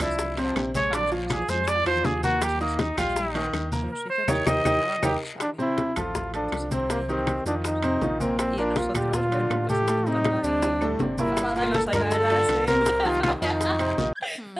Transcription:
0.00 C2 F3 D4 E4 D5, high bongo, high conga, low conga, high timbale, short guiro, claves, maracas
0.19 high bongo, high conga, long guiro, maracas
0.37 C3 C4 C5, high bongo, high conga, high timbale, maracas
0.55 A#1, high bongo, low bongo, high conga, high timbale, low timbale, short guiro, claves, maracas
0.74 G#3 G#4 C#5 G#5, high conga, short guiro, maracas
0.93 D3 D4 D5, high bongo, high conga, high timbale, long guiro, maracas
1.11 F3 F4 F5, high bongo, high conga, maracas
1.30 G#4, high bongo, high conga, high timbale, short guiro, claves, maracas
1.48 F2 G#3 G#4 C5 G#5, high bongo, high conga, short guiro, maracas
1.67 D5, high bongo, high conga, high timbale, long guiro, maracas
1.85 E2 F3 F4 C5 F5, high bongo, high conga, high timbale, claves, maracas
2.04 D#2 G#4, high bongo, low bongo, high conga, low timbale, short guiro, maracas
2.23 A#3 F#4 A#4 A#5, high conga, short guiro, maracas
2.42 G4, high bongo, high conga, high timbale, long guiro, claves, maracas
2.60 A#3 D#4 D#5 D#6, high bongo, high conga, maracas
2.79 D#4, high bongo, high conga, high timbale, short guiro, maracas
2.97 A#1 G3 F4 G4 G5, high bongo, high conga, low conga, high timbale, short guiro, claves, maracas
3.16 high bongo, high conga, long guiro, maracas
3.35 D#3 D#4 D#5, high bongo, high conga, high timbale, maracas
3.53 D#2, high bongo, low bongo, high conga, high timbale, short guiro, claves, maracas
3.72 A#3 A#4 A#5, high conga, short guiro, maracas
3.92 A#4
4.10 C5
4.28 D#2 D#4 G4 A#4 C#5, high bongo, high conga, high timbale, long guiro, claves, maracas
4.46 D#2 D#4 G4 A#4 D#5, high bongo, high conga, high timbale, long guiro, claves, maracas
4.65 D#2 D#4 G4 A#4, high bongo, high conga, high timbale, long guiro, claves, maracas
5.03 D#2 D#4 G4 A#4, high bongo, high conga, high timbale, long guiro, claves, maracas
5.40 D4, high bongo, high conga, high timbale, claves, maracas
5.58 C3 C4 E4 C5, high bongo, high conga, maracas
5.78 high bongo, high conga, high timbale, maracas
5.96 A1 F3 F4 A4, high bongo, high conga, low conga, high timbale, claves, maracas
6.15 high bongo, high conga, low conga, maracas
6.34 F3 D4 F4 A4, high bongo, high conga, high timbale, maracas
6.52 C2, high bongo, low bongo, high conga, high timbale, claves, maracas
6.71 C3 C4 C5, high conga, maracas
6.90 C3 A#3 C4 C5, high bongo, high conga, high timbale, maracas
7.08 D#3 C4 D#4 G4, high bongo, high conga, maracas
7.27 high bongo, high conga, high timbale, claves, maracas
7.45 F2 D#3 D4 D#4 F4, high bongo, high conga, maracas
7.64 D#4, high bongo, high conga, high timbale, maracas
7.83 C3 C4 C5, high bongo, high conga, high timbale, claves, maracas
8.01 A#1 D#3 D#4 F4, high bongo, low bongo, high conga, low timbale, maracas
8.20 A#2 A#3 C4 A#4, high conga, maracas
8.39 C4, high bongo, high timbale, claves, maracas
8.57 A#2 A#3 D4 A#4, high bongo, high conga, maracas
8.76 F4, high bongo, high conga, high timbale, maracas
8.94 A#2 D3 D4 F4 G4, high bongo, high conga, low conga, high timbale, claves, maracas
9.13 F4, high bongo, high conga, low conga, maracas
9.32 D3 D4 F4, high bongo, high conga, high timbale, maracas
9.50 A2, high bongo, low bongo, high conga, high timbale, low timbale, claves, maracas
9.69 A2 A3 G4 A4, high conga, maracas
9.88 A2 A3 A4, high bongo, high timbale, maracas
10.06 C3 C4 D#4, high bongo, high conga, maracas
10.24 high bongo, high conga, high timbale, claves, maracas
10.43 D2 C3 C4 D4, high bongo, high conga, maracas
10.62 high bongo, high conga, high timbale, maracas
10.81 A2 A3 A4, high bongo, high conga, high timbale, claves, maracas
10.99 G1 C3 C4 D4, high bongo, low bongo, high conga, low timbale, maracas
11.18 A#2 A#3 E4 A#4, high conga, low timbale, maracas
11.37 high bongo, high conga, high timbale, long guiro, claves, maracas
11.56 A#2 A#3 F4 A#4, high bongo, high conga, maracas
11.74 A4, high bongo, high conga, high timbale, short guiro, maracas
11.93 G2 D3 D4 F4 A#4, high bongo, high conga, low conga, high timbale, short guiro, claves, maracas
12.11 A4, high bongo, high conga, long guiro, maracas
12.30 D3 D4 F4, high bongo, high conga, high timbale, maracas
12.48 C2, high bongo, low bongo, high conga, high timbale, short guiro, claves, maracas
12.67 C3 C4 A#4 C5, high conga, short guiro, maracas
12.86 C3 C4 C5, high bongo, high conga, high timbale, long guiro, maracas
13.05 D#3 D#4 F4 G4, high bongo, high conga, maracas
13.23 F4, high bongo, high conga, high timbale, short guiro, claves, maracas
13.41 F2 D#3 D#4 F4, high bongo, high conga, short guiro, maracas
13.61 high bongo, high conga, high timbale, long guiro, maracas
13.79 C3 C4 C5, high bongo, high conga, high timbale, claves, maracas
13.97 A#1 D#3 D#4 F4, high bongo, low bongo, high conga, low timbale, short guiro, maracas

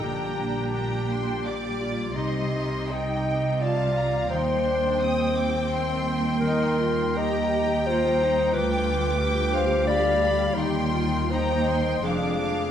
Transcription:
Already playing: A#3 D4 G4 G5 A#5
0.02 A#1 A#2 D4 G4
0.27 G3
0.38 D4
0.50 A#3
0.73 D4 G5 A#5
0.97 G4
1.10 C6
1.22 D4
1.45 A#3 G4 D5 D6
1.70 G3
1.80 F4
1.93 A#3
2.15 C2 C3 D#4 G4 D#5 C6
2.41 G3
2.53 D#4
2.67 A#3
2.91 D#4 D#5 G5
3.16 G4
3.39 D#4
3.61 A#3 F4 D5 F5 A5
3.86 G3
3.97 A#5
4.09 A#3
4.30 D#2 D#3 D#4 C5 G5 C6
4.55 G3
4.66 D4
4.79 D#4
5.01 C4 G4 D#6
5.26 D#4
5.36 D6
5.49 G4
5.70 D#4 C6
5.95 G3
6.17 D#4
6.40 D#3 D#4 A#4 C6
6.66 G3
6.78 F4
6.92 D#4
7.16 G4 D#5 G5 A#5
7.41 D#4
7.52 G4
7.64 G4
7.85 D#4 F4 C5 A#5
8.09 G3
8.20 D#4
8.32 D#4
8.54 D2 D3 F4 B4 G5 D6
8.77 D4
8.99 G3
9.20 F4 G4 G5
9.43 G4
9.53 C5 F5
9.65 F4
9.87 G3 D5 F5 B5
10.10 D4
10.21 B5
10.32 G3
10.54 D#2 D#3 D#4 G4 G5 C6
10.79 G3
10.92 F4
11.05 D#4
11.31 D#4 C5 G5 A#5
11.56 G4
11.69 C6
11.80 C5
12.03 F1 F2 D4 G#4 F5 D6
12.28 G#3
12.40 F5
12.53 D4 D5

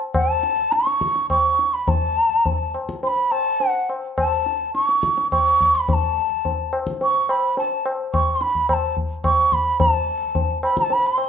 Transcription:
0.14 A5, tabla na, tabla ge
0.43 tabla te
0.72 C#6, tabla te
0.87 tabla te
1.01 tabla ke
1.16 tabla te
1.30 C#6, tabla na, tabla ge
1.59 tabla te
1.74 B5
1.88 A5, tabla tin, tabla ge
2.45 tabla tin, tabla ge
2.74 tabla na
2.89 tabla ke
3.03 C6, tabla tin
3.07 B5
3.31 A5, tabla na
3.60 tabla tin
3.70 F#5
3.89 tabla na
4.18 A5, tabla na, tabla ge
4.46 tabla te
4.74 C#6, tabla te
4.89 tabla te
5.03 tabla ke
5.18 tabla te
5.31 C#6, tabla na, tabla ge
5.61 tabla ge
5.75 B5
5.88 B5, tabla tin, tabla ge
5.93 A5
6.45 tabla tin, tabla ge
6.73 tabla na
6.87 tabla ke
7.01 C#6, tabla tin
7.29 B5, tabla na
7.57 A5, tabla tin
7.86 tabla na
8.14 C#6, tabla na, tabla ge
8.36 C6
8.41 B5, tabla te
8.55 tabla ge
8.69 B5, tabla na, tabla ge
8.73 A5
8.97 tabla ge
9.24 C#6, tabla na, tabla ge
9.52 B5, tabla ge
9.80 A5, tabla tin, tabla ge
10.35 tabla tin, tabla ge
10.63 B5, tabla na
10.77 A5, tabla ke
10.90 B5, tabla tin
11.07 C6
11.18 tabla na

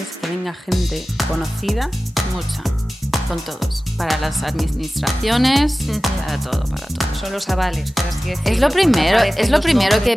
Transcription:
0.12 shaker
0.23 kick, snare
0.72 A1, kick, closed hi-hat, crash, shaker
0.85 shaker
0.96 open hi-hat, shaker
1.09 A1, shaker
1.20 B1, kick, clap, closed hi-hat, shaker
1.33 shaker
1.44 A1, open hi-hat, shaker
1.57 shaker
1.68 kick, closed hi-hat, shaker
1.82 shaker
1.93 A1, open hi-hat, shaker
2.06 shaker
2.17 B1, kick, clap, closed hi-hat, shaker
2.30 shaker
2.41 G#1, open hi-hat, shaker
2.54 shaker
2.65 A1, kick, closed hi-hat, shaker
2.79 shaker
2.90 open hi-hat, shaker
3.02 C#2, shaker
3.14 B1, kick, clap, closed hi-hat, shaker
3.27 shaker
3.38 open hi-hat, shaker
3.51 shaker
3.62 kick, closed hi-hat, shaker
3.75 shaker
3.86 A1, open hi-hat, shaker
3.99 shaker
4.11 kick, clap, closed hi-hat, shaker
4.23 B1, shaker
4.35 B1, open hi-hat, shaker
4.48 C#2, shaker
4.59 D2, kick, closed hi-hat, shaker
4.72 shaker
4.83 open hi-hat, shaker
4.96 D2, shaker
5.07 E2, kick, clap, closed hi-hat, shaker
5.20 shaker
5.32 D2, open hi-hat, shaker
5.45 shaker
5.56 kick, closed hi-hat, shaker
5.69 shaker
5.80 D2, open hi-hat, shaker
5.93 shaker
6.04 E2, kick, clap, closed hi-hat, shaker
6.17 shaker
6.28 C#2, open hi-hat, shaker
6.41 shaker
6.53 D2, kick, closed hi-hat, shaker
6.66 shaker
6.77 open hi-hat, shaker
6.90 E2, shaker
7.01 D2, kick, clap, closed hi-hat, shaker
7.14 shaker
7.25 open hi-hat, shaker
7.38 shaker
7.49 kick, closed hi-hat, shaker
7.62 shaker
7.73 C#2, open hi-hat, shaker
7.86 shaker
7.98 kick, clap, closed hi-hat, shaker
8.11 D2, shaker
8.22 F#1, open hi-hat, shaker
8.35 G#1, shaker
8.46 A1, kick, closed hi-hat, shaker
8.59 shaker
8.70 open hi-hat, shaker
8.83 A1, shaker
8.94 B1, kick, clap, closed hi-hat, shaker
9.07 shaker
9.19 A1, open hi-hat, shaker
9.32 shaker
9.43 kick, closed hi-hat, shaker
9.56 shaker
9.67 A1, open hi-hat, shaker
9.80 shaker
9.91 B1, kick, clap, closed hi-hat, shaker
10.04 shaker

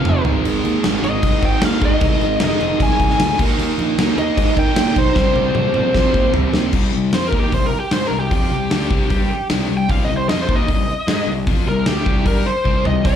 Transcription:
Already playing: F2 C3 F3 F5
0.05 F1, mid tom
0.24 G#1 G#2 D#3 G#3, floor tom
0.45 G#1, crash
0.64 D#2, crash
0.84 G#1 G#2 D#3 G#3, snare, crash
1.03 G#1 G#2 D#3 G#3 D#5, crash
1.23 C2, kick, crash
1.42 G#2 G5, kick, crash
1.62 D#2 F5, snare, crash
1.81 G#2 D#3 G#3, kick, crash
1.85 D#5
2.01 C2, kick, crash
2.21 G#1, crash
2.40 F1 G#2 D#3 G#3, snare, crash
2.45 D#5
2.60 F1 G#2 D#3 G#3, crash
2.80 C2 G#5, kick, crash
2.99 C2, kick, crash
3.10 snare
3.20 D2, snare, crash
3.39 D#2 D#3 A#3 D#4, kick, crash
3.58 D#2, crash
3.78 A#1, crash
3.98 D#2 D#3 A#3 D#4, snare, crash
4.17 D#2 D#3 A#3 D#4 D#5, crash
4.37 G#2, kick, crash
4.57 D#3 G5, kick, crash
4.76 A#2, snare, crash
4.96 B1 C5, kick, crash
5.15 C2 C3 G3 C4, kick, snare
5.36 C2, high tom
5.55 A#1, mid tom
5.74 A#1 C3 G3 C4, mid tom
5.94 F2 C3 G3 C4, kick, snare
6.14 D#2, kick
6.34 C2, floor tom
6.53 D#2, snare
6.73 C2 C3 G3 C4, kick, crash
6.93 C2 C3 G3
7.13 F2 F3 C4 F4 C5, snare, open hi-hat
7.27 A#4
7.32 D#2 D#3 A#3 D#4, kick
7.39 G4
7.52 C2 C3 G3 C5, kick, open hi-hat
7.66 A#4
7.80 G4
7.91 G#2 G#3 D#4 G#4 C5, snare, open hi-hat
8.07 C2 A#4
8.12 C3 G3
8.20 G4
8.31 F2 F3 C4 F4 G4, kick, open hi-hat
8.50 C2 C3 G3
8.70 D2 D3 A3 D4, snare, open hi-hat
8.90 C2 C3 G3 C4, kick
9.10 G2 G3 D4 G4, kick, open hi-hat
9.29 muted picked electric bass stroke, muted distorted electric guitar stroke
9.50 C2 C3 G3 C4, snare, open hi-hat
9.69 C2 C3 G3
9.77 G5
9.89 C2 C3 G3 C4 F5, kick, open hi-hat
10.05 D#5
10.09 C2 C3 G3
10.17 C5
10.28 F2 F3 C4 F4 D#5, snare, open hi-hat
10.42 C5
10.48 D#2 D#3 A#3 D#4, kick
10.56 D#5
10.68 C2 C3 G3, kick, open hi-hat
11.07 G#2 G#3 D#4 G#4, snare, open hi-hat
11.27 C2 C3 G3
11.47 F2 F3 C4 F4, kick, open hi-hat
11.66 C2 C3 G3 A#4
11.86 D2 D3 A3 D4 G4, snare, open hi-hat
12.06 C2 C3 G3 C4, kick
12.26 G2 G3 D4 G4 A#4, kick, open hi-hat
12.46 C5, muted distorted electric guitar stroke, muted picked electric bass stroke
12.64 C2 C3 G3 C4, kick
12.85 C2 C3 G3 D#5, floor tom
13.04 C2 C3 G3 C4 D#5, kick, open hi-hat

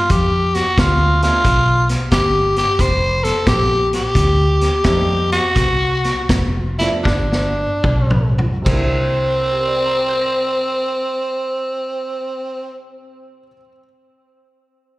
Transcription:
Already playing: F4
0.09 F2 G4, kick, closed hi-hat
0.55 F#4, snare, closed hi-hat
0.78 D2 F4, kick, snare, closed hi-hat
1.22 A3 B3 D4 F4, snare, closed hi-hat
1.44 B1, kick, closed hi-hat
1.89 snare, closed hi-hat
2.11 G1 G4, kick, snare, closed hi-hat
2.56 G4, snare, closed hi-hat
2.79 F1 C5, kick, snare, closed hi-hat
3.24 A4, snare, closed hi-hat
3.46 A#1 G4, kick, snare, closed hi-hat
3.93 G4, snare, closed hi-hat
4.15 D2, kick, snare, closed hi-hat
4.61 snare, closed hi-hat
4.84 F2 G3 A3 C4 D#4 G4, kick, snare, closed hi-hat
5.32 F#4, snare, closed hi-hat
5.55 C2, kick, snare, closed hi-hat
6.04 snare, closed hi-hat
6.29 F1, kick, snare, closed hi-hat
6.79 F3 A3 B3 D4 E4, snare, closed hi-hat
7.04 G1 D4, kick, snare
7.32 snare
7.84 B1, kick, mid tom
8.10 mid tom
8.38 floor tom
8.62 C3 G3 C4
8.66 C2 A#3, kick, crash
8.70 D4 E4
9.51 G4
9.59 A#4
9.67 D5
9.76 G5
9.86 A#5
9.97 D6
10.09 G6
10.21 A#6

